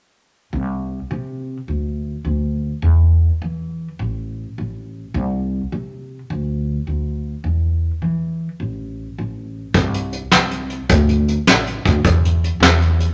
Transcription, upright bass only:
0.53 0.98 C2 medium
1.11 1.56 C3 medium
1.68 2.14 D2 medium
2.25 2.71 D2 medium
2.82 3.28 E2 medium
3.42 3.87 E3 medium
3.99 4.45 A1 medium
4.58 5.03 A1 medium
5.14 5.60 C2 medium
5.72 6.18 C3 medium
6.30 6.75 D2 medium
6.87 7.33 D2 medium
7.44 7.90 E2 medium
8.02 8.48 E3 medium
8.60 9.05 A1 medium
9.18 9.63 A1 medium
9.75 10.20 C2 loud
10.33 10.78 C2 medium
10.90 11.35 D2 loud
11.48 11.78 A1 medium
11.86 12.01 D2 loud
12.04 12.50 E2 loud
12.60 13.06 E2 loud

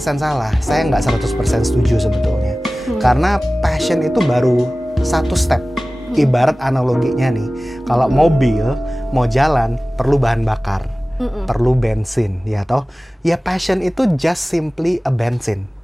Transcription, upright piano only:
0.00 0.66 E2 medium
0.00 1.48 F#3 medium
0.00 0.67 G3 medium
0.00 0.68 D4 medium
0.00 1.48 F#4 medium
0.00 1.48 A4 medium
0.66 1.45 E2 medium
0.66 1.46 G3 medium
0.66 1.46 D4 medium
0.66 1.47 B4 medium
0.66 1.46 F#5 medium
1.46 2.78 F3 medium
1.46 2.78 C4 medium
1.46 2.79 D#4 medium
1.46 2.79 A#4 medium
3.79 4.81 F3 medium
3.79 4.81 C4 medium
3.79 4.82 D#4 medium
3.79 4.82 A#4 medium
4.97 6.29 F3 medium
4.97 6.29 C4 medium
4.97 6.30 D#4 medium
4.97 6.30 A#4 medium
6.92 7.93 F3 medium
6.92 7.93 C4 medium
6.92 7.94 D#4 medium
6.92 7.94 A#4 medium
8.05 12.47 G3 medium
8.05 12.50 D4 medium
8.12 12.53 F#4 medium
8.12 12.57 A4 medium

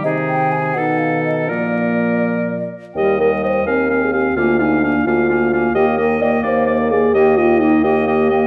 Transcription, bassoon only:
0.04 0.77 C3 soft
0.76 1.50 B2 soft
1.48 2.71 A#2 soft
2.95 3.58 D#2 soft
3.66 4.28 D#2 soft
4.37 4.98 D2 soft
5.06 5.67 D2 soft
5.74 6.36 D#2 medium
6.43 7.05 D#2 medium
7.14 7.75 D#2 medium
7.83 8.44 D#2 medium

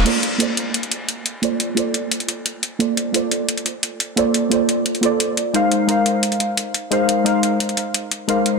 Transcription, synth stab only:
0.05 0.37 A#3 medium
0.05 0.38 F4 medium
0.05 0.38 A4 medium
0.05 0.38 C5 medium
0.05 0.39 D5 medium
0.38 1.40 A#3 medium
0.38 1.40 F4 medium
0.38 1.41 A4 medium
0.38 1.42 C5 medium
0.42 1.42 D5 medium
1.42 1.73 A#3 medium
1.42 1.75 F4 medium
1.42 1.75 A4 medium
1.42 1.76 C5 medium
1.42 1.76 D5 medium
1.75 2.77 A#3 medium
1.75 2.77 F4 medium
1.75 2.78 A4 medium
1.75 2.79 C5 medium
1.79 2.79 D5 medium
2.79 3.11 A#3 medium
2.79 3.12 F4 medium
2.79 3.12 A4 medium
2.79 3.13 C5 medium
2.79 3.13 D5 medium
3.12 4.14 A#3 medium
3.12 4.15 F4 medium
3.12 4.15 A4 medium
3.12 4.16 C5 medium
3.17 4.17 D5 medium
4.16 4.48 A#3 medium
4.16 4.49 F4 medium
4.16 4.50 A4 medium
4.16 4.50 C5 medium
4.16 4.50 D5 medium
4.50 5.00 A#3 medium
4.50 5.01 F4 medium
4.50 5.01 A4 medium
4.50 5.02 C5 medium
4.54 5.03 D5 medium
5.01 5.51 A#3 medium
5.01 5.52 F4 medium
5.01 5.53 A4 medium
5.01 5.53 C5 medium
5.05 5.54 D5 medium
5.53 5.86 G#3 medium
5.53 5.86 D#4 medium
5.53 5.87 A#4 medium
5.53 5.87 C5 medium
5.53 5.87 F5 loud
5.87 6.89 G#3 medium
5.87 6.89 D#4 medium
5.87 6.90 A#4 medium
5.87 6.90 C5 medium
5.91 6.91 F5 medium
6.91 7.22 G#3 medium
6.91 7.24 D#4 medium
6.91 7.24 A#4 medium
6.91 7.24 C5 medium
6.91 7.24 F5 medium
7.24 8.26 G#3 medium
7.24 8.26 D#4 medium
7.24 8.27 A#4 medium
7.24 8.27 C5 medium
7.28 8.28 F5 medium
8.28 8.58 G#3 medium
8.28 8.58 D#4 medium
8.28 8.58 A#4 medium
8.28 8.58 C5 medium
8.28 8.58 F5 medium

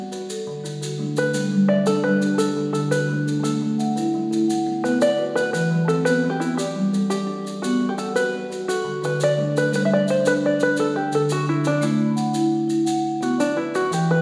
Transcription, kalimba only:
0.00 0.30 B3 medium
0.00 0.30 C4 medium
0.00 0.12 F#5 medium
0.12 0.64 B4 medium
0.47 0.82 D3 medium
0.64 1.17 E4 medium
0.81 1.15 A4 medium
0.99 1.34 A3 medium
1.17 1.69 A4 medium
1.34 1.69 D4 medium
1.51 1.87 G3 medium
1.70 2.22 D5 medium
1.87 2.39 A4 medium
2.04 2.39 G3 medium
2.22 2.74 G4 medium
2.57 2.91 D3 medium
2.75 3.27 E4 medium
2.93 3.26 A4 medium
3.11 3.45 A3 medium
3.27 3.79 A4 medium
3.45 3.79 D4 medium
3.61 3.96 A3 medium
3.79 4.31 E5 medium
3.96 4.48 B4 medium
4.14 4.49 A3 medium
4.31 4.83 A4 medium
4.66 5.01 B3 medium
4.83 5.36 C4 medium
5.01 5.35 F#5 medium
5.18 5.53 F#4 medium
5.36 5.89 F#5 medium
5.53 5.87 B4 medium
5.71 6.06 E3 medium
5.89 6.41 B4 medium
6.06 6.59 F#4 medium
6.23 6.58 E3 medium
6.40 6.93 E4 medium
6.75 7.10 G3 medium
6.93 7.46 A4 medium
7.10 7.44 D5 medium
7.27 7.62 D4 medium
7.45 7.98 D5 medium
7.63 7.98 G4 medium
7.80 8.15 B3 medium
7.98 8.51 F#5 medium
8.15 8.68 C4 medium
8.33 8.68 B3 medium
8.50 9.03 B4 medium
8.85 9.20 D3 medium
9.02 9.55 E4 medium
9.20 9.53 A4 medium
9.37 9.73 A3 medium
9.54 10.07 A4 medium
9.73 10.08 D4 medium

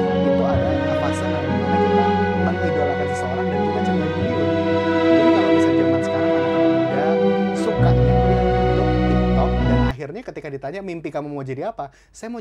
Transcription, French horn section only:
0.00 0.36 G#3 medium
0.00 0.36 A#4 medium
0.53 4.15 F#3 medium
0.53 4.15 B4 medium
4.20 7.62 E3 medium
4.20 9.56 B4 medium
7.79 9.56 F#3 medium
9.59 9.91 E3 medium
9.59 9.91 G#4 medium

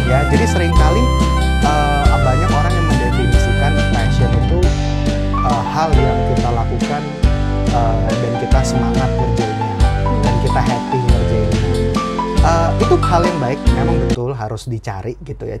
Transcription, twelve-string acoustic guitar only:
0.00 0.32 G3 medium
0.00 0.32 C4 medium
0.00 0.33 E4 medium
0.00 0.35 G4 medium
0.32 0.78 G3 medium
0.32 0.76 C4 medium
0.32 0.77 E4 medium
0.32 0.78 G4 medium
0.76 1.19 C3 medium
0.76 1.20 G3 medium
0.76 1.20 C4 medium
0.76 1.20 E4 medium
0.76 1.22 G4 medium
1.20 1.41 G3 medium
1.20 1.42 C4 medium
1.20 1.41 E4 medium
1.20 1.40 G4 medium
1.41 1.61 C4 soft
1.41 1.62 E4 soft
1.41 1.62 G4 medium
1.61 2.05 G3 medium
1.61 2.04 C4 medium
1.61 2.05 E4 medium
1.61 2.05 G4 medium
2.04 2.48 G2 medium
2.04 2.48 D3 medium
2.04 2.48 G3 medium
2.04 2.49 B3 medium
2.04 2.50 D4 medium
2.04 2.51 G4 medium
2.48 2.70 G3 medium
2.48 2.71 B3 medium
2.48 2.71 D4 medium
2.48 2.69 G4 medium
2.70 2.90 G3 soft
2.70 2.91 B3 soft
2.70 2.92 D4 medium
2.70 2.92 G4 soft
2.91 3.34 G3 medium
2.91 3.35 B3 medium
2.91 3.35 D4 medium
2.91 3.35 G4 medium
3.34 3.78 G2 medium
3.34 3.78 D3 medium
3.34 3.74 G3 medium
3.34 3.75 B3 medium
3.34 3.76 D4 medium
3.34 3.76 G4 loud
3.75 4.18 G3 medium
3.75 4.18 B3 medium
3.75 4.20 D4 medium
3.75 4.21 G4 medium
4.19 4.42 G3 medium
4.19 4.42 B3 medium
4.19 4.41 D4 medium
4.19 4.40 G4 medium
4.41 4.63 G3 soft
4.41 4.63 B3 soft
4.41 4.63 D4 soft
4.41 4.64 G4 medium
4.63 5.07 G2 medium
4.63 5.07 D3 medium
4.63 5.04 G3 medium
4.63 5.05 B3 medium
4.63 5.07 D4 medium
4.63 5.07 G4 medium
5.06 5.46 G3 medium
5.06 5.48 B3 medium
5.06 5.48 D4 medium
5.06 5.49 G4 medium
5.47 5.92 G3 medium
5.47 5.93 B3 medium
5.47 5.94 D4 medium
5.47 5.94 G4 medium
5.93 6.37 F2 medium
5.93 6.37 C3 medium
5.93 6.34 F3 medium
5.93 6.36 A3 medium
5.93 6.36 C4 medium
5.93 6.37 A4 medium
6.35 6.78 F3 medium
6.35 6.79 A3 medium
6.35 6.80 C4 medium
6.35 6.80 A4 medium
6.79 7.22 F3 medium
6.79 7.23 A3 medium
6.79 7.24 C4 medium
6.79 7.24 A4 medium
7.23 7.66 G2 medium
7.23 7.66 D3 medium
7.23 7.63 G3 medium
7.23 7.65 B3 medium
7.23 7.66 D4 medium
7.23 7.67 G4 loud
7.65 8.08 G3 medium
7.65 8.09 B3 medium
7.65 8.10 D4 medium
7.65 8.11 G4 medium
8.09 8.52 G3 medium
8.09 8.52 B3 medium
8.09 8.52 D4 medium
8.09 8.53 G4 medium
8.51 8.95 A#2 medium
8.51 8.92 F3 medium
8.51 8.94 A#3 medium
8.51 8.95 C4 medium
8.51 8.95 A#4 medium
8.94 9.36 F3 soft
8.94 9.38 A#3 medium
8.94 9.38 C4 medium
8.94 9.39 A#4 medium
9.37 9.59 F3 medium
9.37 9.60 A#3 medium
9.37 9.60 C4 medium
9.37 9.58 A#4 medium
9.59 9.81 A#3 soft
9.59 9.82 C4 soft
9.59 9.81 A#4 soft
9.81 10.24 G2 medium
9.81 10.24 D3 medium
9.81 10.21 G3 medium
9.81 10.22 B3 medium
9.81 10.22 D4 medium
9.81 10.23 G4 medium
10.22 10.45 G3 medium
10.22 10.45 B3 medium
10.22 10.45 D4 medium
10.22 10.44 G4 medium
10.45 10.65 G3 soft
10.45 10.67 B3 soft
10.45 10.67 D4 soft
10.45 10.67 G4 medium
10.66 11.08 G3 medium
10.66 11.08 B3 medium
10.66 11.09 D4 medium
10.66 11.10 G4 medium
11.08 11.52 F2 medium
11.08 11.52 C3 medium
11.08 11.50 F3 medium
11.08 11.52 A3 medium
11.08 11.52 C4 medium
11.08 11.53 A4 medium
11.52 11.92 F3 medium
11.52 11.93 A3 medium
11.52 11.95 C4 medium
11.52 11.95 A4 medium
11.93 12.16 F3 medium
11.93 12.16 A3 medium
11.93 12.15 C4 medium
11.93 12.14 A4 medium
12.15 12.36 F3 soft
12.15 12.37 A3 soft
12.15 12.38 C4 soft
12.15 12.37 A4 soft
12.36 12.80 G2 medium
12.36 12.81 D3 medium
12.36 12.78 G3 medium
12.36 12.79 B3 medium
12.36 12.80 D4 medium
12.36 12.81 G4 medium
12.79 13.21 G3 medium
12.79 13.23 B3 medium
12.79 13.23 D4 medium
12.79 13.25 G4 medium
13.23 13.66 G3 medium
13.23 13.67 B3 medium
13.23 13.67 D4 medium
13.23 13.68 G4 medium
13.67 14.10 A#2 medium
13.67 14.09 F3 medium
13.67 14.10 A#3 medium
13.67 14.11 C4 medium
13.67 14.11 A#4 medium
14.10 14.15 F3 medium
14.10 14.15 A#3 medium
14.10 14.15 C4 medium

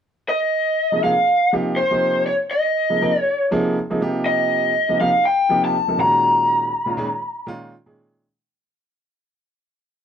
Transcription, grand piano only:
0.92 0.99 C3 medium
0.92 0.99 F3 medium
0.92 1.00 A#3 medium
0.92 1.00 D#4 medium
0.92 1.00 G#4 medium
1.03 1.12 C3 medium
1.03 1.12 F3 medium
1.03 1.13 A#3 medium
1.03 1.13 D#4 medium
1.03 1.13 G#4 medium
1.17 1.22 D#4 soft
1.17 1.23 G#4 soft
1.53 1.77 C3 medium
1.53 1.77 F3 medium
1.53 1.77 A#3 medium
1.53 1.77 D#4 medium
1.53 1.78 G4 medium
1.90 2.27 C3 medium
1.90 2.27 F3 medium
1.90 2.27 A#3 medium
1.90 2.27 D#4 medium
1.90 2.27 G4 medium
2.90 2.97 C3 medium
2.90 2.97 F3 medium
2.90 2.98 A#3 medium
2.90 2.98 D#4 medium
2.90 2.98 G#4 medium
3.01 3.10 C3 medium
3.01 3.10 F3 medium
3.01 3.11 A#3 medium
3.01 3.11 D#4 medium
3.01 3.11 A#4 medium
3.16 3.21 D#4 soft
3.16 3.21 G#4 soft
3.51 3.75 C3 medium
3.51 3.76 F3 medium
3.51 3.76 A#3 medium
3.51 3.76 D#4 medium
3.51 3.76 G#4 loud
3.90 4.00 C3 medium
3.90 4.00 F3 medium
3.90 4.00 A#3 medium
3.90 4.01 D#4 medium
3.90 4.01 G#4 medium
4.01 4.71 C3 medium
4.01 4.71 F3 medium
4.01 4.71 A#3 medium
4.01 4.71 D#4 medium
4.01 4.71 G4 medium
4.89 4.96 C3 medium
4.89 4.96 F3 medium
4.89 4.96 A#3 medium
4.89 4.96 D#4 medium
4.89 4.97 G4 medium
5.00 5.09 C3 medium
5.00 5.09 F3 medium
5.00 5.09 A#3 medium
5.00 5.09 D#4 medium
5.00 5.09 G4 medium
5.14 5.19 D#4 soft
5.14 5.20 G4 soft
5.49 5.74 C3 medium
5.49 5.74 F3 medium
5.49 5.74 A#3 medium
5.49 5.74 D#4 medium
5.49 5.74 G4 medium
5.87 5.99 C3 medium
5.87 5.99 F3 medium
5.87 5.99 A#3 medium
5.87 5.99 D#4 medium
5.87 5.99 A4 medium
5.98 6.69 A#2 medium
5.98 6.69 D#3 medium
5.98 6.69 G#3 medium
5.98 6.69 C#4 medium
5.98 6.69 F#4 medium
6.86 6.94 A#2 medium
6.86 6.94 D#3 medium
6.86 6.94 G#3 medium
6.86 6.94 C#4 medium
6.86 6.95 F4 medium
6.97 7.07 A#2 loud
6.97 7.07 D#3 medium
6.97 7.07 G#3 medium
6.97 7.07 C#4 loud
6.97 7.07 G#4 loud
7.10 7.17 C#4 soft
7.10 7.17 F4 soft
7.47 7.72 A#2 loud
7.47 7.72 D#3 loud
7.47 7.72 G#3 medium
7.47 7.73 C#4 medium
7.47 7.73 F4 loud
7.86 8.23 A#2 medium
7.86 8.23 D#3 medium
7.86 8.23 G#3 medium
7.86 8.23 C#4 medium
7.86 8.23 G#4 medium

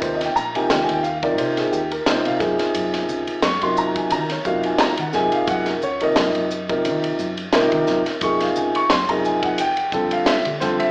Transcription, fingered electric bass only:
0.02 0.28 D#2 loud
0.36 0.51 A#1 medium
0.56 muted fingered electric bass stroke soft
0.71 0.85 D#2 medium
0.90 1.38 D#2 medium
1.38 1.65 C3 medium
1.73 1.99 D#2 medium
2.26 2.38 C3 medium
2.41 2.55 F#2 medium
2.75 3.02 F#2 medium
3.09 3.24 C#2 medium
3.28 muted fingered electric bass stroke soft
3.43 3.58 F#2 medium
3.62 4.13 F#2 medium
4.11 4.37 D#3 medium
4.45 4.71 F#2 medium
4.99 5.11 D#3 medium
5.14 5.29 F#2 medium
5.48 5.74 F#2 loud
5.83 5.97 C#2 medium
6.02 muted fingered electric bass stroke soft
6.16 6.31 F#2 medium
6.35 6.86 F#2 medium
6.85 7.11 D#3 medium
7.19 7.45 F#2 medium
7.72 7.84 D#3 medium
7.88 8.02 F#2 medium
8.21 8.48 F#2 loud
8.57 8.71 C#2 medium
8.76 muted fingered electric bass stroke soft
8.91 9.05 F#2 medium
9.09 9.59 F#2 medium
9.59 9.85 F2 loud
9.92 10.18 F2 medium
10.46 10.58 D3 medium
10.62 10.76 F2 medium

